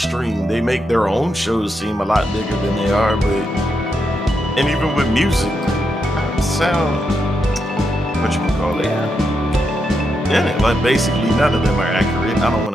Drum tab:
CC |------|x-----|------|------|
RD |------|-xxxxx|xxxxxx|xxxxxx|
SD |------|o-o-o-|o-o-o-|o-o-o-|
BD |------|o--o--|o--o--|o--o--|

CC |------|x-----|
RD |xxxxxx|-xxxxx|
SD |o-o-o-|oooooo|
BD |o--o--|o--o--|